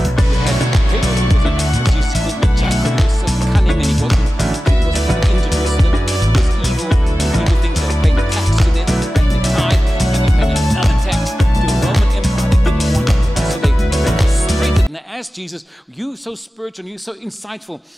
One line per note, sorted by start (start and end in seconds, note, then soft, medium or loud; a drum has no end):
0.00 0.14 F#3 medium
0.00 0.15 E4 medium
0.00 0.14 B4 medium
0.04 0.16 B1 medium
0.04 closed hi-hat medium
0.04 shaker medium
0.18 0.56 B1 loud
0.18 4.63 A3 medium
0.18 0.39 D4 loud
0.18 4.63 D4 medium
0.18 13.60 E4 medium
0.18 0.40 E4 loud
0.18 0.40 A4 loud
0.18 0.45 B4 loud
0.18 0.40 C#5 loud
0.18 2.41 C#6 medium
0.18 kick loud
0.18 closed hi-hat medium
0.18 crash loud
0.18 downlifter medium
0.18 shaker soft
0.33 closed hi-hat soft
0.33 shaker soft
0.46 0.58 D3 medium
0.46 0.58 F#3 medium
0.46 0.59 A3 medium
0.46 0.59 C#4 medium
0.46 0.59 E4 medium
0.46 1.02 C#5 loud
0.46 open hi-hat loud
0.46 shaker medium
0.60 0.72 B2 loud
0.60 1.27 D3 medium
0.60 1.27 F#3 medium
0.60 1.27 A3 medium
0.60 0.89 D4 medium
0.60 0.89 E4 medium
0.60 1.28 E4 loud
0.60 0.89 A4 medium
0.60 1.28 C#5 medium
0.60 0.89 C#5 medium
0.60 closed hi-hat medium
0.60 shaker soft
0.74 kick loud
0.74 clap loud
0.74 closed hi-hat medium
0.74 shaker soft
0.89 closed hi-hat soft
0.89 shaker soft
1.02 1.45 B1 loud
1.02 1.58 D5 loud
1.02 open hi-hat loud
1.02 shaker medium
1.17 muted clean electric guitar stroke loud
1.17 closed hi-hat medium
1.17 shaker soft
1.30 1.43 D3 medium
1.30 1.43 F#3 medium
1.30 1.43 A3 medium
1.30 1.44 C#4 medium
1.30 1.44 E4 medium
1.30 muted clean electric guitar stroke soft
1.30 kick loud
1.30 closed hi-hat medium
1.30 shaker soft
1.45 1.74 D2 medium
1.45 1.66 D4 loud
1.45 1.66 E4 medium
1.45 1.66 A4 loud
1.45 1.66 E5 loud
1.45 shaker soft
1.58 2.14 F#5 loud
1.58 open hi-hat loud
1.58 shaker medium
1.73 1.84 B2 loud
1.73 closed hi-hat medium
1.73 shaker soft
1.86 1.98 B1 loud
1.86 2.01 D4 medium
1.86 2.01 E4 medium
1.86 2.01 A4 medium
1.86 2.01 C#5 medium
1.86 kick loud
1.86 clap loud
1.86 closed hi-hat medium
1.86 shaker soft
2.01 closed hi-hat soft
2.01 shaker soft
2.14 2.26 A1 loud
2.14 2.42 E5 loud
2.14 muted clean electric guitar stroke soft
2.14 open hi-hat loud
2.14 shaker medium
2.29 closed hi-hat medium
2.29 shaker soft
2.42 2.80 B1 loud
2.42 2.64 D4 loud
2.42 2.64 E4 loud
2.42 2.64 A4 loud
2.42 2.64 B4 loud
2.42 2.95 F#5 loud
2.42 kick loud
2.42 closed hi-hat medium
2.42 shaker soft
2.57 closed hi-hat soft
2.57 shaker soft
2.70 2.81 D3 medium
2.70 2.82 F#3 medium
2.70 2.82 A3 medium
2.70 2.82 C#4 medium
2.70 2.82 E4 loud
2.70 open hi-hat loud
2.70 shaker medium
2.85 2.96 B2 loud
2.85 2.97 D3 medium
2.85 2.97 F#3 medium
2.85 2.98 A3 medium
2.85 2.98 C#4 medium
2.85 3.13 D4 medium
2.85 3.13 E4 medium
2.85 2.98 E4 medium
2.85 3.13 A4 medium
2.85 3.13 E5 loud
2.85 closed hi-hat medium
2.85 shaker soft
2.98 4.35 A4 medium
2.98 kick loud
2.98 clap loud
2.98 closed hi-hat medium
2.98 shaker soft
3.14 closed hi-hat soft
3.14 shaker soft
3.27 3.70 B1 loud
3.27 open hi-hat loud
3.27 shaker medium
3.41 muted clean electric guitar stroke loud
3.41 closed hi-hat medium
3.41 shaker soft
3.55 muted clean electric guitar stroke soft
3.55 kick loud
3.55 closed hi-hat medium
3.55 shaker soft
3.69 3.99 D2 medium
3.69 3.90 D4 loud
3.69 3.90 E4 loud
3.69 3.90 A4 loud
3.69 3.90 C#5 loud
3.69 shaker soft
3.83 open hi-hat loud
3.83 shaker medium
3.98 4.08 B2 loud
3.98 closed hi-hat medium
3.98 shaker soft
4.10 4.23 B1 loud
4.10 4.25 D4 loud
4.10 4.25 E4 medium
4.10 4.26 A4 medium
4.10 4.26 C#5 medium
4.10 kick loud
4.10 clap loud
4.10 closed hi-hat medium
4.10 shaker soft
4.26 closed hi-hat soft
4.26 shaker soft
4.39 4.51 A1 loud
4.39 4.52 D3 loud
4.39 4.52 F#3 medium
4.39 4.52 A3 medium
4.39 4.52 C#4 medium
4.39 4.52 E4 loud
4.39 muted clean electric guitar stroke soft
4.39 open hi-hat loud
4.39 shaker medium
4.54 closed hi-hat medium
4.54 shaker soft
4.66 5.05 D2 loud
4.66 9.12 F#3 medium
4.66 4.88 D4 loud
4.66 4.88 E4 loud
4.66 4.88 F#4 loud
4.66 4.88 B4 loud
4.66 6.89 B4 medium
4.66 4.93 E5 loud
4.66 kick loud
4.66 closed hi-hat medium
4.66 shaker soft
4.82 closed hi-hat soft
4.82 shaker soft
4.94 5.06 D3 medium
4.94 5.07 F#3 medium
4.94 5.07 A3 medium
4.94 5.07 B3 medium
4.94 5.08 E4 medium
4.94 5.50 D5 loud
4.94 open hi-hat loud
4.94 shaker medium
5.08 5.20 A1 loud
5.08 5.75 D3 medium
5.08 5.76 F#3 medium
5.08 5.76 A3 medium
5.08 5.76 B3 medium
5.08 5.37 D4 medium
5.08 5.37 E4 medium
5.08 5.76 E4 loud
5.08 5.38 F#4 medium
5.08 5.38 B4 medium
5.08 closed hi-hat soft
5.08 shaker soft
5.23 kick loud
5.23 clap loud
5.23 closed hi-hat medium
5.23 shaker soft
5.38 closed hi-hat soft
5.38 shaker soft
5.51 5.93 D2 loud
5.51 6.03 D5 loud
5.51 open hi-hat loud
5.51 shaker medium
5.65 muted clean electric guitar stroke loud
5.65 closed hi-hat medium
5.65 shaker soft
5.79 5.92 D3 medium
5.79 5.92 F#3 medium
5.79 5.92 A3 medium
5.79 5.92 B3 medium
5.79 5.92 E4 medium
5.79 muted clean electric guitar stroke soft
5.79 kick loud
5.79 closed hi-hat medium
5.79 shaker soft
5.93 6.23 F#2 medium
5.93 6.14 D4 loud
5.93 6.14 E4 medium
5.93 6.14 F#4 loud
5.93 6.15 G#4 loud
5.93 shaker soft
6.07 6.59 D5 loud
6.07 open hi-hat loud
6.07 shaker medium
6.21 6.32 A1 loud
6.21 closed hi-hat soft
6.21 shaker soft
6.35 6.47 D2 medium
6.35 6.50 D4 medium
6.35 6.50 E4 medium
6.35 6.50 F#4 medium
6.35 6.50 B4 medium
6.35 kick loud
6.35 clap loud
6.35 closed hi-hat medium
6.35 shaker soft
6.51 closed hi-hat soft
6.51 shaker soft
6.63 6.75 B1 loud
6.63 6.89 B4 medium
6.63 muted clean electric guitar stroke soft
6.63 open hi-hat loud
6.63 shaker medium
6.79 closed hi-hat medium
6.79 shaker soft
6.91 7.29 D2 loud
6.91 9.14 A3 medium
6.91 7.12 D4 loud
6.91 7.13 E4 loud
6.91 7.13 F#4 loud
6.91 7.48 A4 loud
6.91 7.13 B4 loud
6.91 kick loud
6.91 closed hi-hat medium
6.91 shaker soft
7.06 closed hi-hat soft
7.06 shaker soft
7.19 7.30 D3 medium
7.19 7.30 F#3 medium
7.19 7.30 A3 medium
7.19 7.31 B3 medium
7.19 7.31 E4 medium
7.19 open hi-hat loud
7.19 shaker medium
7.33 7.45 A1 loud
7.33 7.46 D3 medium
7.33 7.46 F#3 medium
7.33 7.46 A3 medium
7.33 7.46 B3 medium
7.33 7.62 D4 medium
7.33 7.62 E4 medium
7.33 7.46 E4 medium
7.33 7.62 F#4 medium
7.33 7.62 B4 medium
7.33 closed hi-hat soft
7.33 shaker soft
7.47 7.73 B4 medium
7.47 kick loud
7.47 clap loud
7.47 closed hi-hat medium
7.47 shaker soft
7.62 closed hi-hat soft
7.62 shaker soft
7.76 8.18 D2 loud
7.76 8.88 D5 loud
7.76 open hi-hat loud
7.76 shaker medium
7.90 muted clean electric guitar stroke loud
7.90 closed hi-hat soft
7.90 shaker soft
8.04 muted clean electric guitar stroke soft
8.04 kick loud
8.04 closed hi-hat medium
8.04 shaker soft
8.17 8.48 F#2 medium
8.17 8.39 D4 loud
8.17 8.31 E4 loud
8.17 8.39 F#4 medium
8.17 8.39 B4 loud
8.17 shaker soft
8.31 8.58 B5 medium
8.31 open hi-hat loud
8.31 shaker medium
8.46 8.57 A1 loud
8.46 closed hi-hat soft
8.46 shaker soft
8.59 8.71 D2 medium
8.59 8.74 D4 medium
8.59 8.74 E4 medium
8.59 8.74 F#4 medium
8.59 8.74 B4 medium
8.59 8.86 F#5 medium
8.59 kick loud
8.59 clap loud
8.59 closed hi-hat medium
8.59 shaker soft
8.74 closed hi-hat soft
8.74 shaker soft
8.87 8.99 B1 loud
8.87 9.00 D3 loud
8.87 9.00 F#3 medium
8.87 9.01 A3 medium
8.87 9.01 B3 medium
8.87 9.01 E4 loud
8.87 9.14 D5 medium
8.87 muted clean electric guitar stroke soft
8.87 open hi-hat loud
8.87 shaker medium
9.02 closed hi-hat medium
9.02 shaker soft
9.15 9.53 B1 loud
9.15 13.60 A3 medium
9.15 9.37 D4 loud
9.15 13.61 D4 medium
9.15 9.37 E4 medium
9.15 9.37 A4 loud
9.15 9.37 C#5 loud
9.15 11.38 C#5 medium
9.15 9.42 D5 loud
9.15 kick loud
9.15 closed hi-hat medium
9.15 shaker medium
9.15 shaker soft
9.30 closed hi-hat soft
9.30 muted conga medium
9.30 high conga medium
9.30 shaker soft
9.43 9.56 D3 medium
9.43 9.56 F#3 medium
9.43 9.56 A3 medium
9.43 9.56 C#4 medium
9.43 9.56 E4 medium
9.43 10.00 E5 loud
9.43 open hi-hat loud
9.43 shaker medium
9.57 9.69 B2 loud
9.57 10.24 D3 medium
9.57 10.24 F#3 medium
9.57 10.25 A3 medium
9.57 9.86 D4 medium
9.57 9.86 E4 medium
9.57 10.25 E4 loud
9.57 9.86 A4 medium
9.57 9.86 C#5 medium
9.57 10.25 C#5 medium
9.57 closed hi-hat soft
9.57 low conga medium
9.57 shaker medium
9.57 shaker soft
9.72 kick loud
9.72 clap loud
9.72 closed hi-hat medium
9.72 shaker soft
9.72 shaker medium
9.87 closed hi-hat soft
9.87 shaker soft
9.99 10.42 B1 loud
9.99 10.56 F#5 loud
9.99 open hi-hat loud
9.99 high conga medium
9.99 shaker medium
10.14 muted clean electric guitar stroke loud
10.14 closed hi-hat medium
10.14 shaker soft
10.14 shaker medium
10.27 10.41 D3 medium
10.27 10.41 F#3 medium
10.27 10.41 A3 medium
10.27 10.41 C#4 medium
10.27 10.41 E4 medium
10.27 muted clean electric guitar stroke soft
10.27 kick loud
10.27 closed hi-hat medium
10.27 shaker medium
10.27 shaker soft
10.41 10.72 D2 medium
10.41 10.63 D4 loud
10.41 10.63 E4 medium
10.41 10.63 A4 loud
10.41 10.63 E5 loud
10.41 shaker soft
10.55 11.11 A5 loud
10.55 open hi-hat loud
10.55 muted conga soft
10.55 shaker medium
10.70 10.81 B2 loud
10.70 closed hi-hat soft
10.70 high conga medium
10.70 shaker medium
10.70 shaker soft
10.83 10.95 B1 medium
10.83 10.98 D4 medium
10.83 10.98 E4 medium
10.83 10.98 A4 medium
10.83 10.99 C#5 loud
10.83 kick loud
10.83 clap loud
10.83 closed hi-hat medium
10.83 shaker medium
10.83 shaker soft
10.98 closed hi-hat soft
10.98 shaker soft
11.11 11.23 A1 loud
11.11 11.40 G#5 loud
11.11 muted clean electric guitar stroke soft
11.11 open hi-hat loud
11.11 shaker medium
11.27 closed hi-hat medium
11.27 shaker medium
11.27 shaker soft
11.39 11.77 B1 loud
11.39 11.61 D4 loud
11.39 11.61 E4 loud
11.39 11.61 A4 loud
11.39 14.87 B4 medium
11.39 11.61 C#5 loud
11.39 11.96 A5 loud
11.39 kick loud
11.39 closed hi-hat medium
11.39 shaker soft
11.39 shaker medium
11.55 closed hi-hat soft
11.55 muted conga medium
11.55 high conga medium
11.55 shaker soft
11.68 11.79 D3 medium
11.68 11.79 F#3 medium
11.68 11.79 A3 medium
11.68 11.79 C#4 medium
11.68 11.79 E4 medium
11.68 open hi-hat loud
11.68 shaker medium
11.82 11.93 B2 loud
11.82 11.95 D3 medium
11.82 11.95 F#3 medium
11.82 11.95 A3 medium
11.82 11.95 C#4 medium
11.82 12.10 D4 medium
11.82 12.10 E4 medium
11.82 11.95 E4 medium
11.82 12.11 A4 medium
11.82 12.11 C#5 medium
11.82 closed hi-hat soft
11.82 low conga medium
11.82 shaker medium
11.82 shaker soft
11.96 13.32 C#5 medium
11.96 kick loud
11.96 clap loud
11.96 closed hi-hat medium
11.96 shaker medium
11.96 shaker soft
12.10 closed hi-hat soft
12.10 shaker soft
12.24 12.67 B1 medium
12.24 open hi-hat loud
12.24 high conga medium
12.24 shaker medium
12.38 muted clean electric guitar stroke loud
12.38 closed hi-hat medium
12.38 shaker soft
12.38 shaker medium
12.52 muted clean electric guitar stroke soft
12.52 kick loud
12.52 closed hi-hat medium
12.52 shaker medium
12.52 shaker soft
12.66 12.96 D2 medium
12.66 12.87 D4 loud
12.66 12.87 E4 loud
12.66 12.87 A4 loud
12.66 12.88 D5 loud
12.66 shaker soft
12.80 open hi-hat loud
12.80 shaker medium
12.94 13.06 B2 loud
12.94 closed hi-hat soft
12.94 high conga medium
12.94 shaker medium
12.94 shaker soft
13.08 13.20 B1 medium
13.08 13.22 D4 loud
13.08 13.23 E4 medium
13.08 13.23 A4 medium
13.08 13.23 C#5 loud
13.08 kick loud
13.08 clap loud
13.08 closed hi-hat medium
13.08 shaker medium
13.08 shaker soft
13.23 closed hi-hat soft
13.23 low conga medium
13.23 shaker soft
13.36 13.48 A1 loud
13.36 13.49 D3 medium
13.36 13.49 F#3 medium
13.36 13.49 A3 medium
13.36 13.49 C#4 loud
13.36 13.49 E4 loud
13.36 muted clean electric guitar stroke soft
13.36 open hi-hat loud
13.36 shaker medium
13.51 closed hi-hat medium
13.51 shaker soft
13.51 shaker medium
13.63 14.02 D2 loud
13.63 14.87 F#3 medium
13.63 13.85 D4 loud
13.63 13.85 E4 loud
13.63 14.87 E4 medium
13.63 13.85 F#4 loud
13.63 13.90 B4 loud
13.63 13.86 B4 loud
13.63 kick loud
13.63 closed hi-hat medium
13.63 shaker medium
13.79 closed hi-hat soft
13.79 muted conga medium
13.79 high conga medium
13.79 shaker soft
13.92 14.04 D3 medium
13.92 14.05 F#3 medium
13.92 14.05 A3 medium
13.92 14.05 B3 medium
13.92 14.05 E4 medium
13.92 14.48 C#5 loud
13.92 open hi-hat loud
13.92 shaker medium
14.06 14.18 A1 loud
14.06 14.73 D3 loud
14.06 14.73 F#3 medium
14.06 14.73 A3 medium
14.06 14.74 B3 medium
14.06 14.35 D4 loud
14.06 14.35 E4 medium
14.06 14.74 E4 loud
14.06 14.35 F#4 medium
14.06 14.35 B4 medium
14.06 closed hi-hat medium
14.06 low conga medium
14.06 shaker soft
14.06 shaker medium
14.20 kick loud
14.20 clap loud
14.20 closed hi-hat medium
14.20 shaker medium
14.20 shaker soft
14.35 closed hi-hat soft
14.35 shaker soft
14.48 14.87 D2 loud
14.48 14.77 D5 loud
14.48 open hi-hat loud
14.48 high conga medium
14.48 shaker medium
14.62 muted clean electric guitar stroke loud
14.62 closed hi-hat medium
14.62 shaker medium
14.62 shaker soft
14.76 14.87 D3 medium
14.76 14.87 F#3 medium
14.76 14.87 A3 medium
14.76 14.87 B3 medium
14.76 14.87 E4 medium
14.76 14.87 E5 loud
14.76 muted clean electric guitar stroke soft
14.76 kick loud
14.76 closed hi-hat medium
14.76 shaker soft
14.76 shaker medium